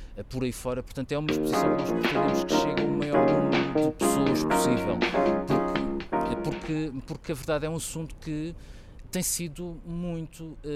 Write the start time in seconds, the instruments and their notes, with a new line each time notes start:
1.28 fretless electric bass D#2, kick, closed hi-hat
1.52 grand piano F#3 C#4 D#4 F4 G#4, kick, closed hi-hat
1.65 fretless electric bass D#2
1.77 muted fretless electric bass stroke, closed hi-hat
1.89 fretless electric bass A#1
2.03 snare, closed hi-hat
2.14 grand piano F#3 C#4 D#4 F4 G#4, muted fretless electric bass stroke
2.26 fretless electric bass C#2, closed hi-hat
2.50 fretless electric bass D#2, grand piano F#3 C#4 D#4 F4 A#4, closed hi-hat
2.63 muted fretless electric bass stroke
2.77 fretless electric bass C#2, kick, closed hi-hat
3.02 kick, closed hi-hat
3.13 fretless electric bass D#2, grand piano F#3 C#4 D#4 F4 G#4
3.28 closed hi-hat
3.38 fretless electric bass C#2
3.52 snare, closed hi-hat
3.63 muted fretless electric bass stroke
3.75 fretless electric bass D#3, closed hi-hat
4.01 fretless electric bass C#2, grand piano F#3 C#4 D#4 F4 G#4, closed hi-hat
4.26 fretless electric bass D#2, kick, closed hi-hat
4.50 grand piano F#3 C#4 D#4 F4 A#4, kick, closed hi-hat
4.64 fretless electric bass D#2
4.76 muted fretless electric bass stroke, closed hi-hat
4.88 fretless electric bass A#1
5.01 snare, closed hi-hat
5.13 grand piano F#3 C#4 D#4 F4 G#4, muted fretless electric bass stroke
5.26 fretless electric bass C#2, closed hi-hat
5.49 fretless electric bass D#2, grand piano F#3 C#4 D#4 F4 G#4, closed hi-hat
5.75 fretless electric bass C#2, kick, closed hi-hat
6.00 kick, closed hi-hat
6.12 fretless electric bass D#2, grand piano F#3 C#4 D#4 F4 A#4
6.25 closed hi-hat
6.37 fretless electric bass C#2
6.51 snare
6.62 muted fretless electric bass stroke, snare
6.73 fretless electric bass D#3, grand piano G#5
6.88 mid tom
6.98 fretless electric bass C#2, grand piano F#3 C#4 D#4 F4 G#4 C#5, floor tom
7.12 floor tom